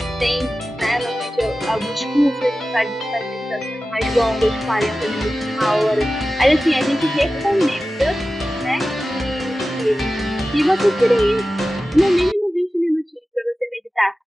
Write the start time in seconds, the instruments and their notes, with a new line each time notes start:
0.00 fingered electric bass E2, clean electric guitar E3 G4 B4, overdriven electric guitar D5, kick, closed hi-hat
0.20 clean electric guitar D4, kick, snare, closed hi-hat
0.30 fingered electric bass E2
0.40 clean electric guitar G4 D5, kick, closed hi-hat
0.51 fingered electric bass A2
0.60 clean electric guitar D4 E5, closed hi-hat
0.71 fingered electric bass B1
0.80 fingered electric bass B1, clean electric guitar G4, overdriven electric guitar A4, snare, closed hi-hat
0.99 clean electric guitar G4 G5, overdriven electric guitar B4, snare, closed hi-hat
1.20 clean electric guitar G4, overdriven electric guitar D5, closed hi-hat
1.40 fingered electric bass B1, clean electric guitar D4, overdriven electric guitar C5, kick, closed hi-hat
1.60 clean electric guitar E3 B4, snare, closed hi-hat
1.70 fingered electric bass D2
1.80 fingered electric bass A2, clean electric guitar D3 E5, overdriven electric guitar B4, snare, closed hi-hat
2.01 clean electric guitar C3 C4 G4
2.11 clean electric guitar A4
2.21 clean electric guitar C4
2.41 clean electric guitar E4 D5, overdriven electric guitar A4
2.61 clean electric guitar C4 E5, overdriven electric guitar B4
2.82 clean electric guitar A4
3.01 clean electric guitar D4 G5, overdriven electric guitar C5
3.11 clean electric guitar E4
3.21 clean electric guitar G3 G4
3.42 clean electric guitar C4
3.61 clean electric guitar C3 B4
3.82 clean electric guitar B2 E5
4.01 fingered electric bass A2, overdriven electric guitar E3 A3 C4 E4, clean electric guitar G4, kick, crash
4.21 muted overdriven electric guitar stroke, kick, snare, ride
4.32 fingered electric bass A2
4.41 overdriven electric guitar E3 A3 C4 E4, clean electric guitar D5, kick, snare, ride
4.61 fingered electric bass C3, muted overdriven electric guitar stroke, ride
4.81 fingered electric bass E2, overdriven electric guitar E4, clean electric guitar C5, muted overdriven electric guitar stroke, snare, ride
5.01 overdriven electric guitar E3 A3 C4 D4 E4, clean electric guitar B4, snare, ride
5.12 fingered electric bass A2
5.21 overdriven electric guitar C4, clean electric guitar A4, muted overdriven electric guitar stroke, kick, snare, ride
5.41 fingered electric bass A2, muted overdriven electric guitar stroke, ride
5.60 fingered electric bass D3, overdriven electric guitar E3 A3 C4 E4 F4, clean electric guitar C5, snare, ride
5.81 overdriven electric guitar E4, clean electric guitar A4, muted overdriven electric guitar stroke, ride
5.91 fingered electric bass C3
6.00 overdriven electric guitar E3 A3 C4 D4 E4, clean electric guitar G4, kick, ride
6.21 fingered electric bass A2, overdriven electric guitar C4, muted overdriven electric guitar stroke, kick, ride
6.40 fingered electric bass E2, overdriven electric guitar E3 A3 C4 E4, clean electric guitar D5, kick, ride
6.59 overdriven electric guitar C4, muted overdriven electric guitar stroke, ride
6.71 fingered electric bass A2
6.79 overdriven electric guitar E4, clean electric guitar C5, muted overdriven electric guitar stroke, snare, ride
6.99 fingered electric bass D3, overdriven electric guitar E3 A3 C4 E4, clean electric guitar B4, ride
7.20 fingered electric bass C3, clean electric guitar A4, muted overdriven electric guitar stroke, kick, ride
7.39 muted overdriven electric guitar stroke, ride
7.51 fingered electric bass A2
7.59 overdriven electric guitar E3 A3 C4 E4, clean electric guitar C5, snare, ride
7.80 fingered electric bass A2, clean electric guitar A4, muted overdriven electric guitar stroke, ride
7.99 fingered electric bass G2, overdriven electric guitar D3 F3 B3 E4 F4, clean electric guitar G4, kick, crash
8.20 muted overdriven electric guitar stroke, kick, snare, ride
8.31 fingered electric bass G2
8.40 overdriven electric guitar D3 F3 B3 F4, clean electric guitar D5, kick, ride
8.60 fingered electric bass C3, muted overdriven electric guitar stroke, ride
8.80 fingered electric bass D2, overdriven electric guitar D4, clean electric guitar C5, muted overdriven electric guitar stroke, snare, ride
8.99 overdriven electric guitar D3 F3 B3 C4 F4, clean electric guitar B4, snare, ride
9.11 fingered electric bass G2
9.19 clean electric guitar A4, muted overdriven electric guitar stroke, kick, ride
9.40 fingered electric bass G2, muted overdriven electric guitar stroke, snare, ride
9.59 fingered electric bass C3, overdriven electric guitar D3 F3 B3 F4, clean electric guitar C5, snare, ride
9.79 clean electric guitar A4, muted overdriven electric guitar stroke, ride
9.89 fingered electric bass C3
9.99 overdriven electric guitar D3 F3 A3 B3 F4, clean electric guitar G4, kick, ride
10.19 fingered electric bass G2, muted overdriven electric guitar stroke, kick, snare, ride
10.38 fingered electric bass D2, overdriven electric guitar D3 F3 B3 F4, clean electric guitar D5, kick, snare, ride
10.59 overdriven electric guitar G3, muted overdriven electric guitar stroke, ride
10.69 fingered electric bass G2
10.79 clean electric guitar C5, muted overdriven electric guitar stroke, snare, ride
10.98 fingered electric bass C3, overdriven electric guitar D3 F3 B3 F4, clean electric guitar B4, snare, ride
11.18 fingered electric bass C3, clean electric guitar A4, muted overdriven electric guitar stroke, kick, ride
11.38 muted overdriven electric guitar stroke, ride
11.49 fingered electric bass G2
11.58 fingered electric bass G1, overdriven electric guitar D3 F3 B3 F4, clean electric guitar C5, snare, ride
11.78 fingered electric bass A1, clean electric guitar A4, muted overdriven electric guitar stroke, high tom
11.92 kick
11.98 fingered electric bass A2, overdriven electric guitar E3 A3 C4 E4, clean electric guitar G4, kick, crash, ride
12.18 overdriven electric guitar E4, muted overdriven electric guitar stroke, kick, ride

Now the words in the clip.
tem, né, normalmente alguns cursos a gente faz, a gente faz meditações mais longas, de 40 minutos, uma hora. Mas assim, a gente recomenda né, que, que e você tire no mínimo 20 minutinhos para você meditar